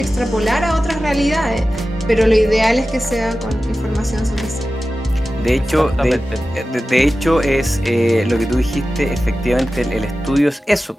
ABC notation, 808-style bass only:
X:1
M:4/4
L:1/16
Q:"Swing 16ths" 1/4=69
K:Gdor
V:1 name="808-style bass" clef=bass
G,,,3 G,,,4 G,,,3 F,,,6 | C,,2 C,,4- C,, B,,,2 C,,2 C,,2 E,, z2 | G,,,3 G,,3 B,,, G,,,3 G,,,6 |]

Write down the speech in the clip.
extrapolar a otras realidades, pero lo ideal es que sea con información suficiente. De hecho, de, Exactamente. de- de hecho es eh, lo que tú dijiste, efectivamente el, el estudio es eso,